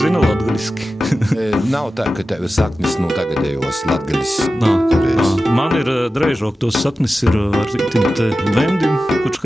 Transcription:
Already playing: A2 G4 A4
0.23 A4, frame drum
0.49 frame drum
1.01 frame drum
1.53 frame drum
2.06 frame drum
2.58 frame drum
2.84 G4, frame drum
3.10 B4
3.36 frame drum
3.62 A4
3.88 frame drum
4.14 G4
4.38 F#4, frame drum
4.65 E4
4.91 F#4, frame drum
5.19 frame drum
5.38 A4
5.45 G4
5.71 frame drum
6.23 frame drum
6.75 frame drum
7.27 frame drum
7.53 G4, frame drum
7.79 B4
7.87 B4
7.96 B4
8.01 B4, frame drum
8.08 B4
8.17 B4
8.32 A4
8.39 A4
8.46 A4
8.52 A4
8.57 A4, frame drum
8.68 A4
8.83 G4
9.09 F#4, frame drum

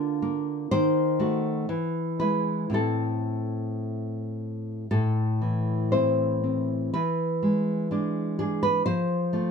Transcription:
Already playing: D3 A#3 D4 F4
0.22 A#3
0.71 D#3 C5
1.19 A3 F#4
1.69 E3
2.20 G#3 E4 B4
2.70 A2 C4 E4
2.74 A4
4.91 A2 A4
5.41 E3
5.92 C4 E4 C5
6.44 C4
6.94 E3 B4
7.43 G#3
7.91 G#3 D4
8.39 D4 G#4
8.63 B4
8.86 F3 C5
9.33 A3 F4

